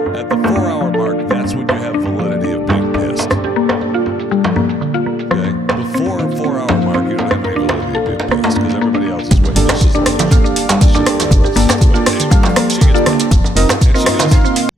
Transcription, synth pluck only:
0.31 0.43 A#3 loud
0.44 0.55 A3 loud
0.56 0.68 D4 loud
0.81 0.88 F3 medium
0.94 1.05 A4 loud
1.06 1.19 D4 medium
1.31 1.43 G3 medium
1.94 2.01 D4 loud
2.19 2.26 F3 medium
2.44 2.55 D4 medium
2.69 2.80 G3 loud
2.94 3.01 D4 loud
3.44 3.55 G4 medium
3.56 3.68 A#3 loud
3.94 4.05 F4 loud
4.31 4.43 G3 loud
4.45 4.55 F3 loud
4.56 4.68 A#3 loud
4.81 4.88 D3 medium
4.94 5.05 F4 loud
5.06 5.19 A#3 medium
5.31 5.43 F3 medium
5.94 6.01 C4 loud
6.19 6.25 D#3 medium
6.44 6.55 C4 medium
6.69 6.80 F3 loud
6.94 7.01 C4 loud
7.45 7.55 A#4 medium
7.56 7.68 D4 loud
7.95 8.05 A4 loud
8.31 8.43 A#3 loud
8.45 8.55 A3 loud
8.56 8.63 A#3 medium
8.81 8.93 A#3 loud
8.95 9.05 D4 loud
9.06 9.13 D4 medium
9.31 9.43 G3 medium
9.95 10.01 D4 loud
10.20 10.26 F3 medium
10.44 10.55 D4 medium
10.70 10.81 G3 loud
10.95 11.01 D4 loud
11.44 11.55 G4 medium
11.56 11.68 A#3 loud
11.94 12.05 F4 loud
12.31 12.43 G3 loud
12.44 12.55 F3 loud
12.56 12.68 A#3 loud
12.81 12.88 D3 medium
12.94 13.05 F4 loud
13.06 13.19 A#3 medium
13.32 13.43 F3 medium
13.94 14.01 C4 loud
14.20 14.26 D#3 medium
14.44 14.55 C4 medium

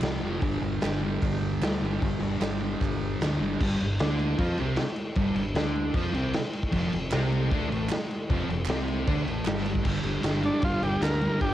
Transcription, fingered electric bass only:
0.02 0.20 C2 medium
0.21 0.40 F1 medium
0.42 0.60 G1 medium
0.62 0.79 G1 medium
0.83 1.17 G1 medium
1.22 1.57 G1 loud
1.61 1.79 D2 medium
1.82 1.99 G1 medium
2.02 2.19 G1 medium
2.20 2.38 G1 medium
2.41 2.75 G1 medium
2.81 3.15 G1 medium
3.21 3.38 D2 medium
3.40 3.57 G1 medium
3.61 3.78 G1 loud
3.80 3.98 G1 medium
4.00 4.36 D2 medium
4.39 4.57 F2 medium
4.59 4.76 C2 loud
5.16 5.34 G1 medium
5.35 5.53 G1 medium
5.55 5.91 D2 medium
5.95 6.12 F2 loud
6.13 6.32 C2 loud
6.73 6.91 F1 loud
6.94 7.11 F1 medium
7.13 7.49 C2 medium
7.51 7.69 D2 loud
7.72 7.89 A1 medium
8.30 8.48 F1 loud
8.48 8.67 F1 medium
8.67 9.04 C2 medium
9.08 9.25 D2 loud
9.27 9.45 A1 loud
9.45 9.82 G1 medium
9.86 9.98 G1 medium
10.04 10.17 G1 medium
10.23 10.49 G1 medium
10.63 10.76 G1 loud
10.82 10.95 G1 medium
11.01 11.27 D2 medium
11.41 11.53 G1 medium

